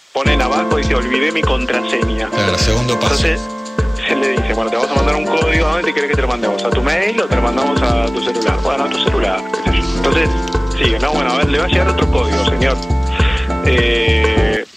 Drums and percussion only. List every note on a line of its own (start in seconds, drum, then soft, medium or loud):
0.26 kick loud
0.26 shaker medium
0.41 shaker medium
0.55 shaker medium
0.71 kick medium
0.71 cross-stick medium
0.71 shaker medium
0.84 kick medium
0.84 shaker medium
1.02 shaker soft
1.14 cross-stick medium
1.14 shaker soft
1.30 shaker medium
1.43 kick loud
1.43 cross-stick medium
1.43 shaker medium
1.60 shaker medium
1.73 shaker medium
1.89 shaker medium
2.01 kick medium
2.01 cross-stick medium
2.01 shaker medium
2.18 shaker medium
2.32 shaker medium
2.48 cross-stick medium
2.48 shaker medium
2.61 kick loud
2.61 shaker medium
2.77 shaker medium
2.91 shaker medium
3.06 kick medium
3.06 cross-stick medium
3.06 shaker medium
3.19 kick medium
3.19 shaker medium
3.37 shaker soft
3.49 shaker soft
3.65 shaker medium
3.78 kick loud
3.78 cross-stick medium
3.78 shaker medium
3.96 shaker medium
4.09 shaker medium
4.24 shaker medium
4.36 kick medium
4.36 cross-stick medium
4.36 shaker medium
4.53 shaker medium
4.67 shaker medium
4.83 cross-stick medium
4.83 shaker medium
4.96 kick loud
4.96 shaker medium
5.12 shaker medium
5.26 shaker medium
5.41 kick medium
5.41 cross-stick medium
5.41 shaker medium
5.54 kick medium
5.54 shaker medium
5.72 shaker soft
5.84 cross-stick medium
5.84 shaker soft
6.00 shaker medium
6.13 kick loud
6.13 cross-stick medium
6.13 shaker medium
6.31 shaker medium
6.43 shaker medium
6.59 shaker medium
6.71 kick medium
6.71 cross-stick medium
6.71 shaker medium
6.88 shaker medium
7.03 shaker medium
7.18 cross-stick loud
7.18 shaker medium
7.31 kick loud
7.31 shaker medium
7.47 shaker medium
7.61 shaker medium
7.76 kick medium
7.76 cross-stick medium
7.76 shaker medium
7.89 kick medium
7.89 shaker medium
8.07 shaker soft
8.19 shaker soft
8.35 shaker medium
8.48 kick loud
8.48 cross-stick medium
8.48 shaker medium
8.66 shaker medium
8.78 shaker medium
8.94 shaker medium
9.07 kick medium
9.07 cross-stick medium
9.07 shaker medium
9.24 shaker medium
9.38 shaker medium
9.53 cross-stick medium
9.53 shaker medium
9.66 kick loud
9.66 shaker medium
9.82 shaker medium
9.96 shaker medium
10.12 kick medium
10.12 cross-stick medium
10.12 shaker medium
10.25 kick medium
10.25 shaker medium
10.42 shaker soft
10.55 cross-stick medium
10.55 shaker soft
10.71 shaker medium
10.84 kick loud
10.84 cross-stick medium
10.84 shaker medium
11.01 shaker medium
11.14 shaker medium
11.29 shaker medium
11.42 kick medium
11.42 cross-stick medium
11.42 shaker medium
11.59 shaker medium
11.73 shaker medium
11.89 cross-stick medium
11.89 shaker medium
12.02 kick loud
12.02 shaker medium
12.18 shaker medium
12.32 shaker medium
12.47 kick medium
12.47 cross-stick medium
12.47 shaker medium
12.60 kick medium
12.60 shaker medium
12.78 shaker soft
12.90 shaker soft
13.06 shaker medium
13.19 kick loud
13.19 cross-stick medium
13.19 shaker medium
13.37 shaker medium
13.50 shaker medium
13.65 shaker medium
13.77 kick medium
13.77 cross-stick medium
13.77 shaker medium
13.94 shaker medium
14.09 shaker medium
14.24 cross-stick loud
14.24 shaker medium
14.37 kick loud
14.37 shaker medium
14.53 shaker medium